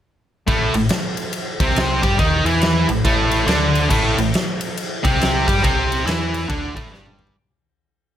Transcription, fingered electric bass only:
0, 0, Header, 1, 2, 480
1, 0, Start_track
1, 0, Tempo, 429492
1, 539, Time_signature, 4, 2, 24, 8
1, 9120, End_track
2, 0, Start_track
2, 0, Title_t, "Fingered electric bass"
2, 0, Program_c, 0, 33
2, 533, Note_on_c, 0, 33, 90
2, 815, Note_off_c, 0, 33, 0
2, 821, Note_on_c, 0, 33, 72
2, 994, Note_off_c, 0, 33, 0
2, 1785, Note_on_c, 0, 36, 97
2, 2235, Note_off_c, 0, 36, 0
2, 2265, Note_on_c, 0, 43, 96
2, 2434, Note_off_c, 0, 43, 0
2, 2442, Note_on_c, 0, 39, 90
2, 2726, Note_off_c, 0, 39, 0
2, 2733, Note_on_c, 0, 40, 88
2, 3188, Note_off_c, 0, 40, 0
2, 3232, Note_on_c, 0, 33, 88
2, 3397, Note_off_c, 0, 33, 0
2, 3403, Note_on_c, 0, 33, 93
2, 3853, Note_off_c, 0, 33, 0
2, 3877, Note_on_c, 0, 38, 98
2, 4330, Note_off_c, 0, 38, 0
2, 4367, Note_on_c, 0, 33, 87
2, 4650, Note_off_c, 0, 33, 0
2, 4673, Note_on_c, 0, 33, 75
2, 4839, Note_off_c, 0, 33, 0
2, 5641, Note_on_c, 0, 36, 92
2, 6086, Note_off_c, 0, 36, 0
2, 6125, Note_on_c, 0, 43, 99
2, 6287, Note_off_c, 0, 43, 0
2, 6304, Note_on_c, 0, 36, 86
2, 6747, Note_off_c, 0, 36, 0
2, 6777, Note_on_c, 0, 40, 93
2, 7224, Note_off_c, 0, 40, 0
2, 7265, Note_on_c, 0, 38, 91
2, 7543, Note_off_c, 0, 38, 0
2, 7560, Note_on_c, 0, 33, 102
2, 7726, Note_off_c, 0, 33, 0
2, 7746, Note_on_c, 0, 31, 93
2, 8189, Note_off_c, 0, 31, 0
2, 9120, End_track
0, 0, End_of_file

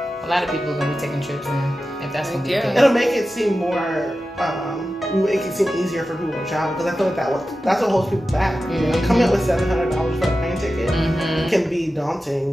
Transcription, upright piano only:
0, 0, Header, 1, 2, 480
1, 0, Start_track
1, 0, Key_signature, 5, "major"
1, 0, Tempo, 650759
1, 356, Time_signature, 4, 2, 24, 8
1, 8470, End_track
2, 0, Start_track
2, 0, Title_t, "Upright piano"
2, 0, Program_c, 0, 0
2, 0, Control_c, 0, 64, 127
2, 0, Note_on_c, 0, 59, 42
2, 0, Note_on_c, 0, 61, 42
2, 0, Note_on_c, 0, 63, 63
2, 0, Note_on_c, 0, 66, 66
2, 0, Note_on_c, 0, 71, 76
2, 0, Note_on_c, 0, 73, 91
2, 0, Note_on_c, 0, 76, 96
2, 329, Note_off_c, 0, 71, 0
2, 352, Note_on_c, 0, 75, 102
2, 359, Note_off_c, 0, 66, 0
2, 359, Note_on_c, 0, 66, 75
2, 366, Control_c, 0, 64, 0
2, 367, Note_off_c, 0, 61, 0
2, 368, Note_off_c, 0, 76, 0
2, 370, Note_off_c, 0, 63, 0
2, 372, Note_off_c, 0, 73, 0
2, 373, Note_off_c, 0, 59, 0
2, 499, Control_c, 0, 64, 127
2, 576, Note_off_c, 0, 75, 0
2, 580, Note_off_c, 0, 66, 0
2, 596, Note_on_c, 0, 58, 54
2, 596, Note_on_c, 0, 73, 106
2, 599, Note_on_c, 0, 61, 49
2, 604, Note_on_c, 0, 66, 60
2, 605, Note_on_c, 0, 64, 72
2, 1046, Note_off_c, 0, 73, 0
2, 1050, Note_off_c, 0, 64, 0
2, 1073, Note_off_c, 0, 61, 0
2, 1073, Note_on_c, 0, 70, 79
2, 1084, Note_on_c, 0, 61, 66
2, 1303, Note_off_c, 0, 61, 0
2, 1313, Note_on_c, 0, 68, 70
2, 1321, Note_off_c, 0, 70, 0
2, 1324, Note_on_c, 0, 61, 51
2, 1764, Note_off_c, 0, 68, 0
2, 1769, Note_off_c, 0, 61, 0
2, 2005, Note_off_c, 0, 58, 0
2, 2009, Note_off_c, 0, 66, 0
2, 2031, Note_on_c, 0, 56, 56
2, 2035, Note_on_c, 0, 61, 54
2, 2042, Note_on_c, 0, 64, 64
2, 2045, Control_c, 0, 64, 0
2, 2175, Control_c, 0, 64, 127
2, 2723, Note_off_c, 0, 56, 0
2, 2725, Note_off_c, 0, 61, 0
2, 2728, Note_off_c, 0, 64, 0
2, 2744, Note_on_c, 0, 71, 90
2, 2761, Note_on_c, 0, 64, 71
2, 3208, Note_off_c, 0, 64, 0
2, 3229, Note_on_c, 0, 73, 83
2, 3242, Note_on_c, 0, 64, 70
2, 3243, Note_off_c, 0, 71, 0
2, 3688, Note_off_c, 0, 64, 0
2, 3700, Note_on_c, 0, 75, 101
2, 3719, Note_on_c, 0, 68, 80
2, 3725, Note_off_c, 0, 73, 0
2, 3951, Note_on_c, 0, 56, 61
2, 3956, Note_on_c, 0, 59, 54
2, 3958, Note_on_c, 0, 63, 66
2, 3962, Control_c, 0, 64, 0
2, 4112, Control_c, 0, 64, 127
2, 4166, Note_off_c, 0, 68, 0
2, 4179, Note_on_c, 0, 73, 100
2, 4194, Note_on_c, 0, 68, 78
2, 4201, Note_off_c, 0, 75, 0
2, 4644, Note_off_c, 0, 68, 0
2, 4661, Note_off_c, 0, 56, 0
2, 4661, Note_off_c, 0, 59, 0
2, 4664, Note_on_c, 0, 71, 83
2, 4666, Note_off_c, 0, 63, 0
2, 4672, Note_on_c, 0, 56, 49
2, 4673, Note_on_c, 0, 59, 42
2, 4677, Note_on_c, 0, 63, 64
2, 4680, Note_off_c, 0, 73, 0
2, 4888, Note_off_c, 0, 56, 0
2, 4889, Note_off_c, 0, 59, 0
2, 4891, Note_off_c, 0, 71, 0
2, 4899, Note_off_c, 0, 63, 0
2, 4899, Note_on_c, 0, 70, 79
2, 4915, Note_on_c, 0, 61, 63
2, 5137, Note_off_c, 0, 61, 0
2, 5143, Note_on_c, 0, 68, 65
2, 5153, Note_off_c, 0, 70, 0
2, 5155, Note_on_c, 0, 59, 55
2, 5838, Note_off_c, 0, 68, 0
2, 5844, Note_off_c, 0, 59, 0
2, 6122, Control_c, 0, 64, 0
2, 6233, Control_c, 0, 64, 127
2, 6346, Note_on_c, 0, 54, 54
2, 6352, Note_on_c, 0, 59, 50
2, 6358, Note_on_c, 0, 61, 56
2, 6580, Note_on_c, 0, 71, 84
2, 6594, Note_on_c, 0, 66, 64
2, 7044, Note_off_c, 0, 66, 0
2, 7061, Note_on_c, 0, 73, 87
2, 7078, Note_on_c, 0, 66, 68
2, 7081, Note_off_c, 0, 71, 0
2, 7517, Note_off_c, 0, 73, 0
2, 7525, Note_off_c, 0, 66, 0
2, 7536, Note_on_c, 0, 76, 103
2, 7556, Note_on_c, 0, 71, 80
2, 8000, Note_off_c, 0, 54, 0
2, 8003, Note_off_c, 0, 59, 0
2, 8005, Note_off_c, 0, 71, 0
2, 8006, Note_off_c, 0, 61, 0
2, 8019, Note_on_c, 0, 75, 104
2, 8026, Note_on_c, 0, 54, 54
2, 8030, Note_on_c, 0, 58, 55
2, 8033, Note_on_c, 0, 61, 66
2, 8034, Note_on_c, 0, 66, 82
2, 8039, Note_off_c, 0, 76, 0
2, 8041, Control_c, 0, 64, 0
2, 8162, Control_c, 0, 64, 127
2, 8248, Note_off_c, 0, 75, 0
2, 8256, Note_off_c, 0, 66, 0
2, 8257, Note_on_c, 0, 73, 90
2, 8269, Note_on_c, 0, 64, 70
2, 8470, Note_off_c, 0, 54, 0
2, 8470, Note_off_c, 0, 58, 0
2, 8470, Note_off_c, 0, 61, 0
2, 8470, Note_off_c, 0, 64, 0
2, 8470, Note_off_c, 0, 73, 0
2, 8470, End_track
0, 0, End_of_file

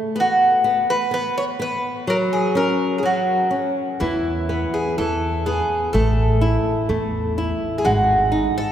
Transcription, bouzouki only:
0, 0, Header, 1, 2, 480
1, 0, Start_track
1, 0, Tempo, 958466
1, 85, Time_signature, 2, 2, 24, 8
1, 4366, End_track
2, 0, Start_track
2, 0, Title_t, "Bouzouki"
2, 0, Program_c, 0, 25
2, 100, Note_on_c, 0, 66, 83
2, 428, Note_off_c, 0, 66, 0
2, 451, Note_on_c, 0, 71, 92
2, 557, Note_off_c, 0, 71, 0
2, 570, Note_on_c, 0, 71, 96
2, 687, Note_off_c, 0, 71, 0
2, 689, Note_on_c, 0, 73, 101
2, 720, Note_off_c, 0, 73, 0
2, 810, Note_on_c, 0, 71, 91
2, 1049, Note_off_c, 0, 71, 0
2, 1051, Note_on_c, 0, 70, 85
2, 1082, Note_off_c, 0, 70, 0
2, 1166, Note_on_c, 0, 68, 73
2, 1284, Note_off_c, 0, 68, 0
2, 1286, Note_on_c, 0, 70, 78
2, 1492, Note_off_c, 0, 70, 0
2, 1494, Note_on_c, 0, 68, 54
2, 1524, Note_off_c, 0, 68, 0
2, 1530, Note_on_c, 0, 66, 75
2, 1868, Note_off_c, 0, 66, 0
2, 2005, Note_on_c, 0, 64, 68
2, 2372, Note_on_c, 0, 68, 73
2, 2382, Note_off_c, 0, 64, 0
2, 2492, Note_off_c, 0, 68, 0
2, 2494, Note_on_c, 0, 69, 75
2, 2733, Note_off_c, 0, 69, 0
2, 2735, Note_on_c, 0, 68, 74
2, 2967, Note_off_c, 0, 68, 0
2, 2969, Note_on_c, 0, 69, 76
2, 3670, Note_off_c, 0, 69, 0
2, 3897, Note_on_c, 0, 68, 70
2, 3931, Note_off_c, 0, 68, 0
2, 3932, Note_on_c, 0, 66, 82
2, 4295, Note_on_c, 0, 69, 100
2, 4299, Note_off_c, 0, 66, 0
2, 4366, Note_off_c, 0, 69, 0
2, 4366, End_track
0, 0, End_of_file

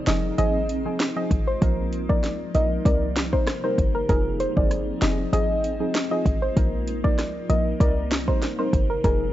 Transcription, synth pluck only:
0, 0, Header, 1, 2, 480
1, 0, Start_track
1, 0, Key_signature, -3, "minor"
1, 0, Tempo, 618557
1, 1256, Time_signature, 4, 2, 24, 8
1, 7238, End_track
2, 0, Start_track
2, 0, Title_t, "Synth pluck"
2, 0, Program_c, 0, 84
2, 58, Note_on_c, 0, 75, 75
2, 143, Note_off_c, 0, 75, 0
2, 297, Note_on_c, 0, 75, 96
2, 642, Note_off_c, 0, 75, 0
2, 905, Note_on_c, 0, 75, 74
2, 980, Note_off_c, 0, 75, 0
2, 1145, Note_on_c, 0, 72, 78
2, 1220, Note_off_c, 0, 72, 0
2, 1624, Note_on_c, 0, 74, 79
2, 1699, Note_off_c, 0, 74, 0
2, 1978, Note_on_c, 0, 75, 73
2, 2063, Note_off_c, 0, 75, 0
2, 2216, Note_on_c, 0, 74, 88
2, 2302, Note_off_c, 0, 74, 0
2, 2582, Note_on_c, 0, 72, 87
2, 2658, Note_off_c, 0, 72, 0
2, 2823, Note_on_c, 0, 72, 77
2, 2899, Note_off_c, 0, 72, 0
2, 3063, Note_on_c, 0, 70, 70
2, 3139, Note_off_c, 0, 70, 0
2, 3175, Note_on_c, 0, 70, 107
2, 3261, Note_off_c, 0, 70, 0
2, 3415, Note_on_c, 0, 72, 88
2, 3501, Note_off_c, 0, 72, 0
2, 3543, Note_on_c, 0, 74, 74
2, 3619, Note_off_c, 0, 74, 0
2, 3896, Note_on_c, 0, 75, 76
2, 3982, Note_off_c, 0, 75, 0
2, 4135, Note_on_c, 0, 75, 91
2, 4481, Note_off_c, 0, 75, 0
2, 4744, Note_on_c, 0, 75, 74
2, 4819, Note_off_c, 0, 75, 0
2, 4983, Note_on_c, 0, 72, 81
2, 5059, Note_off_c, 0, 72, 0
2, 5463, Note_on_c, 0, 74, 78
2, 5539, Note_off_c, 0, 74, 0
2, 5816, Note_on_c, 0, 75, 74
2, 5902, Note_off_c, 0, 75, 0
2, 6056, Note_on_c, 0, 74, 83
2, 6141, Note_off_c, 0, 74, 0
2, 6425, Note_on_c, 0, 72, 85
2, 6500, Note_off_c, 0, 72, 0
2, 6664, Note_on_c, 0, 72, 82
2, 6739, Note_off_c, 0, 72, 0
2, 6905, Note_on_c, 0, 70, 71
2, 6980, Note_off_c, 0, 70, 0
2, 7018, Note_on_c, 0, 70, 108
2, 7103, Note_off_c, 0, 70, 0
2, 7238, End_track
0, 0, End_of_file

